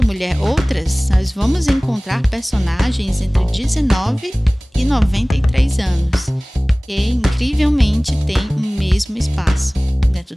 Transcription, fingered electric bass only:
0.31 0.50 D2 medium
0.58 0.78 C2 medium
0.86 1.25 C2 loud
1.42 1.61 C2 loud
1.83 1.93 C3 loud
2.11 2.21 C3 medium
2.53 2.72 C2 loud
2.80 3.00 C2 medium
3.08 3.35 G1 medium
3.35 3.55 A1 loud
3.64 3.83 A1 loud
3.91 muted fingered electric bass stroke medium
4.06 4.15 A2 loud
4.34 4.44 A1 medium
4.75 5.02 A1 loud
5.02 5.22 G1 loud
5.30 5.50 B1 medium
5.58 5.78 C2 loud
5.86 6.06 C2 loud
6.14 muted fingered electric bass stroke soft
6.28 6.37 C3 loud
6.55 6.65 C2 loud
6.97 7.17 C2 loud
7.25 7.45 B1 medium
7.53 7.72 C2 loud
7.81 8.00 D2 loud
8.08 8.28 D2 loud
8.50 8.60 D3 loud
8.78 8.88 D2 medium
9.20 9.39 D2 loud
9.47 9.67 C2 medium
9.75 10.15 C2 loud

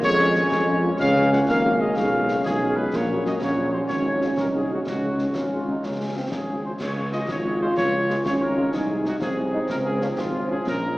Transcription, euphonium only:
0.04 0.96 G#3 medium
1.01 1.45 C#4 medium
1.48 1.98 A#3 medium
1.96 2.93 G#3 medium
2.94 3.43 A#3 medium
3.41 4.86 C#4 medium
4.86 6.52 C#4 medium
7.30 8.22 F4 medium
8.26 8.70 C#4 medium
8.73 9.23 D#4 medium
9.21 10.66 C4 medium
10.66 10.98 C#4 medium

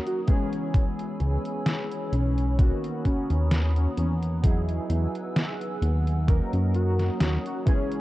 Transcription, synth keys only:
0.00 0.19 F#3 medium
0.00 0.19 A#3 medium
0.00 0.20 C#4 medium
0.00 0.20 D#4 medium
0.00 0.21 A#4 medium
0.27 2.50 E3 medium
0.27 2.50 G#3 medium
0.27 2.51 B3 medium
0.27 2.51 C#4 medium
0.27 2.51 G#4 loud
2.58 4.34 D#3 medium
2.58 4.35 A#3 medium
2.58 4.35 B3 medium
2.58 4.36 C#4 medium
2.58 4.36 F#4 medium
4.42 6.19 F#3 medium
4.42 6.19 B3 medium
4.42 6.20 D#4 medium
4.42 6.20 E4 medium
4.42 6.20 G#4 medium
6.27 7.58 F#3 medium
6.27 7.58 A#3 medium
6.27 7.58 C#4 medium
6.27 7.59 D#4 medium
6.27 7.59 A#4 medium
7.65 8.00 E3 medium
7.65 8.00 G#3 medium
7.65 8.00 B3 medium
7.65 8.00 C#4 medium
7.65 8.00 G#4 loud

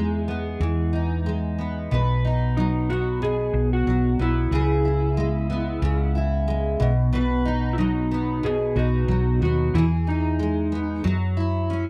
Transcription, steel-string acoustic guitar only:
0.00 0.59 E3 medium
0.00 1.25 G#3 medium
0.00 0.27 B3 soft
0.00 0.92 D#4 soft
0.00 1.92 G#4 medium
0.28 1.58 B3 soft
0.61 1.98 E3 medium
0.93 2.24 D#4 soft
1.26 1.98 G#3 soft
1.59 2.90 B3 soft
1.91 3.21 B2 medium
1.91 4.52 B4 medium
2.25 3.55 D#4 soft
2.57 3.86 F#3 medium
2.90 4.19 B3 medium
3.22 4.59 B2 medium
3.87 4.59 F#3 medium
4.19 5.49 B3 medium
4.52 5.81 C#3 medium
4.52 6.88 G#4 medium
4.85 6.14 E4 medium
5.17 6.46 G#3 medium
5.50 8.11 B3 medium
5.82 6.88 C#3 medium
6.15 6.88 E4 soft
6.48 6.88 G#3 medium
6.80 7.11 B2 medium
7.13 8.42 B2 medium
7.13 9.74 B4 medium
7.45 8.76 D#4 soft
7.78 9.07 F#3 medium
8.11 9.41 B3 medium
8.43 9.81 B2 medium
8.76 9.81 D#4 soft
9.08 9.81 F#3 medium
9.42 9.82 B3 soft
9.75 11.12 E3 medium
9.75 11.13 G#4 medium
10.07 11.12 D#4 medium
10.39 11.04 G#3 medium
10.72 11.12 B3 medium
11.04 11.90 F#3 medium
11.37 11.90 E4 medium
11.70 11.90 C#4 medium

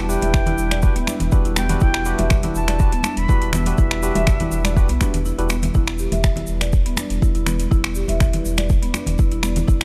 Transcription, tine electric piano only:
0.09 0.44 D4 medium
0.09 0.44 E4 medium
0.09 0.44 G4 medium
0.09 0.44 B4 loud
0.46 0.80 D4 medium
0.46 0.80 E4 medium
0.46 0.80 G4 medium
0.46 0.80 B4 medium
0.83 0.94 D4 medium
0.83 0.94 F#4 medium
0.83 0.94 G4 medium
0.83 0.94 B4 loud
1.32 1.67 D4 medium
1.32 1.66 F#4 medium
1.32 1.67 G4 medium
1.32 1.66 B4 loud
1.70 2.03 D4 medium
1.70 2.03 F#4 medium
1.70 2.03 G4 medium
1.70 2.03 B4 loud
2.06 2.40 D4 medium
2.06 2.40 F#4 medium
2.06 2.40 G4 medium
2.06 2.40 B4 loud
2.44 2.77 D4 medium
2.44 2.77 F#4 medium
2.44 2.77 G4 medium
2.44 2.77 B4 medium
2.80 2.91 D4 loud
2.80 2.91 F#4 medium
2.80 2.91 G4 medium
2.80 2.91 B4 loud
3.29 3.63 D4 medium
3.29 3.63 F#4 medium
3.29 3.63 G4 medium
3.29 3.63 B4 loud
3.67 4.00 D4 medium
3.67 4.00 F#4 medium
3.67 4.00 G4 medium
3.67 4.00 B4 medium
4.03 4.37 D4 medium
4.03 4.37 F#4 medium
4.03 4.37 G4 medium
4.03 4.37 B4 loud
4.40 4.74 D4 medium
4.40 4.74 F#4 medium
4.40 4.74 G4 medium
4.40 4.74 B4 medium
4.76 4.87 D4 medium
4.76 4.87 F#4 medium
4.76 4.87 G4 medium
4.76 4.87 B4 loud
5.01 5.18 D4 medium
5.01 5.18 F#4 medium
5.01 5.18 G4 medium
5.01 5.18 B4 medium
5.38 5.55 D4 medium
5.38 5.55 F#4 medium
5.38 5.55 G4 medium
5.38 5.55 B4 loud

